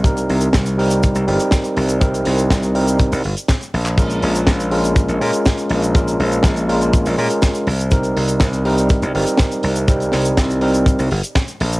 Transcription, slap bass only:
X:1
M:4/4
L:1/16
Q:1/4=122
K:Cphr
V:1 name="Slap bass" clef=bass
C,,2 C,, z C,,4- C,, C,, G,,, z3 C,,2- | C,,2 C,, z C,,4- C,, C,, G,,, z3 B,,,2- | B,,,2 B,,, z B,,,4- B,,, B,,, B,, z3 B,,,2- | B,,,2 B,,, z B,,,4- B,,, B,,, B,, z3 C,,2- |
C,,2 C,, z C,,4- C,, C,, G,,, z3 C,,2- | C,,2 C,, z C,,4- C,, C,, G,,, z3 B,,,2 |]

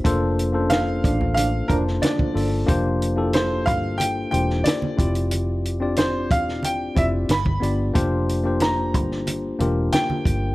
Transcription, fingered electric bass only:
X:1
M:4/4
L:1/8
Q:1/4=91
K:Cmix
V:1 name="Fingered electric bass" clef=bass
F,,,3 A,,,2 F,,, z G,,, | F,,,3 G,,,2 E,,, z F,,,- | F,,,3 E,,,2 F,,, G,,, G,,, | F,,,3 G,,,2 E,,, z G,,, |]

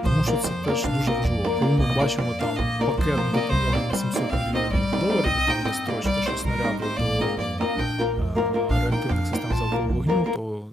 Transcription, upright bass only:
X:1
M:9/8
L:1/8
Q:3/8=104
K:Bb
V:1 name="Upright bass" clef=bass
B,,,2 F,,2 B,,,2 F,,3 | B,,,2 F,,2 B,,,2 F,,3 | C,,2 G,,2 C,,2 G,,3 | C,,2 G,,2 C,,2 G,,3 |
B,,,2 F,,2 B,,,2 F,,3 | B,,,2 F,,2 B,,,2 F,,3 |]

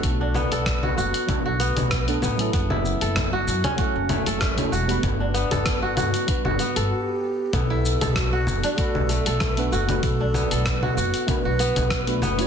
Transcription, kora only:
X:1
M:4/4
L:1/16
Q:"Swing 16ths" 1/4=96
K:Bm
V:1 name="Kora"
z D B, A z F F z2 F B, z3 B, z | B, E z A z F z C F z A, A A,2 F z | z D B, A z F F z2 F B, A z4 | B, E z A z F z D F z A, A A,2 F z |
z D B, A z F F z2 F B, z3 B, z |]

